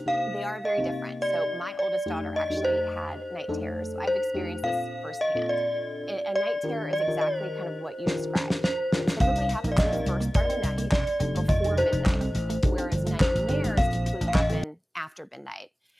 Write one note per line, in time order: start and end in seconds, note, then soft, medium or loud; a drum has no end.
0.06 0.51 C3 medium
0.06 0.51 A#3 medium
0.06 0.51 D4 medium
0.06 0.51 D#4 medium
0.06 0.51 G4 medium
0.06 0.66 F5 loud
0.65 1.23 D#5 medium
0.78 1.48 C3 medium
0.78 1.48 A#3 medium
0.78 1.48 C4 medium
0.78 1.48 D#4 medium
0.78 1.48 G4 medium
1.22 1.74 D5 loud
1.79 2.37 D5 medium
2.06 2.41 F2 medium
2.06 2.41 A3 medium
2.06 2.41 D4 medium
2.06 2.41 D#4 medium
2.06 2.41 G4 medium
2.36 2.65 D#5 medium
2.50 3.11 F2 medium
2.50 3.11 A3 medium
2.50 3.11 D4 medium
2.50 3.11 D#4 medium
2.50 2.56 F#4 medium
2.57 3.15 G4 medium
2.65 4.06 C5 medium
3.48 4.02 F2 loud
3.48 4.02 A3 medium
3.48 4.02 D4 loud
3.48 4.02 D#4 medium
3.48 4.02 A4 loud
4.07 4.66 C5 loud
4.34 4.53 F2 medium
4.34 4.53 A3 medium
4.34 4.53 D4 medium
4.34 4.53 D#4 medium
4.34 4.53 G4 loud
4.63 5.08 A#2 medium
4.63 5.08 C4 medium
4.63 5.08 D4 medium
4.63 5.08 F4 medium
4.63 5.08 A4 medium
4.63 5.22 F5 loud
5.21 5.50 D#5 loud
5.35 6.05 A#2 medium
5.35 6.05 C4 medium
5.35 6.05 D4 medium
5.35 6.05 F4 medium
5.35 6.05 A4 medium
5.49 6.31 D5 medium
6.35 6.94 D5 loud
6.63 6.98 D#3 medium
6.63 6.98 D4 medium
6.63 6.98 F4 medium
6.63 6.98 G4 medium
6.63 6.98 A#4 medium
6.93 7.22 D#5 medium
7.07 7.69 D#3 medium
7.07 7.69 D4 medium
7.07 7.69 F4 medium
7.07 7.69 G4 medium
7.07 7.69 A#4 medium
7.21 8.63 C5 medium
8.06 8.59 D#3 loud
8.06 8.59 D4 medium
8.06 8.59 F4 medium
8.06 8.59 G4 medium
8.06 8.60 A#4 loud
8.06 snare medium
8.36 snare medium
8.50 snare medium
8.64 9.23 C5 medium
8.64 snare medium
8.92 9.10 D#3 medium
8.92 9.10 D4 medium
8.92 9.11 F4 medium
8.92 9.11 G4 medium
8.92 9.11 A#4 loud
8.92 snare medium
9.08 snare medium
9.20 9.53 C2 medium
9.20 9.29 C4 medium
9.20 9.65 D4 medium
9.20 9.65 D#4 medium
9.20 9.66 G4 medium
9.20 9.66 A#4 medium
9.20 9.68 F5 loud
9.20 kick loud
9.20 closed hi-hat loud
9.36 closed hi-hat medium
9.49 muted clean electric guitar stroke soft
9.49 closed hi-hat medium
9.64 9.74 A#1 medium
9.64 9.72 D#4 medium
9.64 closed hi-hat medium
9.72 9.78 D5 medium
9.78 9.99 A#1 medium
9.78 10.37 D#5 medium
9.78 kick loud
9.78 snare loud
9.78 clap medium
9.92 10.00 C4 medium
9.92 10.62 C4 medium
9.92 10.62 D#4 medium
9.92 10.62 G4 medium
9.92 10.63 A#4 medium
9.92 closed hi-hat soft
10.06 10.28 C2 loud
10.06 muted clean electric guitar stroke soft
10.06 closed hi-hat medium
10.20 10.29 A#3 medium
10.20 closed hi-hat medium
10.34 10.91 D5 loud
10.34 kick loud
10.34 closed hi-hat medium
10.49 10.58 C4 medium
10.49 closed hi-hat medium
10.63 10.85 C2 medium
10.63 muted clean electric guitar stroke soft
10.63 closed hi-hat medium
10.78 10.86 A#3 medium
10.78 closed hi-hat medium
10.92 11.03 C3 medium
10.92 11.45 D5 loud
10.92 kick loud
10.92 snare loud
10.92 clap medium
11.07 closed hi-hat soft
11.20 11.32 F1 loud
11.20 11.29 C4 medium
11.20 11.55 D4 medium
11.20 11.55 D#4 medium
11.20 11.55 G4 medium
11.20 11.55 A4 medium
11.20 closed hi-hat medium
11.35 11.46 G1 loud
11.35 11.43 A3 medium
11.35 closed hi-hat medium
11.48 11.82 F1 loud
11.48 11.58 F4 medium
11.48 11.78 D#5 loud
11.48 kick loud
11.48 closed hi-hat loud
11.64 12.26 D4 medium
11.64 12.26 D#4 medium
11.64 12.26 G4 medium
11.64 12.26 A4 medium
11.64 closed hi-hat medium
11.77 13.20 C5 medium
11.77 muted clean electric guitar stroke medium
11.77 closed hi-hat medium
11.92 12.03 F1 medium
11.92 12.00 D#4 medium
11.92 closed hi-hat medium
12.06 12.28 C2 loud
12.06 kick loud
12.06 snare loud
12.06 clap loud
12.21 12.29 C4 medium
12.21 closed hi-hat soft
12.35 12.56 A1 medium
12.35 muted clean electric guitar stroke soft
12.35 closed hi-hat medium
12.50 12.58 A3 medium
12.50 closed hi-hat medium
12.63 13.16 D4 loud
12.63 13.16 D#4 medium
12.63 13.17 G4 medium
12.63 13.17 A4 loud
12.63 kick loud
12.63 closed hi-hat medium
12.78 12.86 C4 medium
12.78 closed hi-hat medium
12.92 13.13 G1 loud
12.92 muted clean electric guitar stroke medium
12.92 closed hi-hat medium
13.07 13.15 A3 medium
13.07 closed hi-hat medium
13.20 13.80 C5 loud
13.20 muted clean electric guitar stroke medium
13.20 kick loud
13.20 snare loud
13.20 clap loud
13.35 13.45 A1 loud
13.35 closed hi-hat medium
13.49 13.60 G1 loud
13.49 13.58 C4 medium
13.49 13.67 D4 medium
13.49 13.67 D#4 medium
13.49 13.67 G4 medium
13.49 13.67 A4 medium
13.49 closed hi-hat medium
13.64 13.74 A1 medium
13.64 13.72 A3 medium
13.64 closed hi-hat medium
13.77 14.10 A#1 loud
13.77 13.86 A#3 medium
13.77 14.22 C4 medium
13.77 14.22 D4 medium
13.77 14.23 F4 medium
13.77 14.23 A4 medium
13.77 14.27 F5 loud
13.77 kick loud
13.77 closed hi-hat loud
13.93 closed hi-hat medium
14.06 muted clean electric guitar stroke soft
14.06 closed hi-hat medium
14.21 14.31 A1 loud
14.21 14.29 D4 medium
14.21 closed hi-hat medium
14.28 14.35 F5 medium
14.34 14.56 A1 medium
14.34 14.64 D#5 medium
14.34 kick loud
14.34 snare loud
14.34 clap medium
14.50 14.64 D3 medium
14.50 14.58 C4 medium
14.50 14.64 C4 medium
14.50 14.64 F4 medium
14.50 14.64 A4 medium
14.50 closed hi-hat medium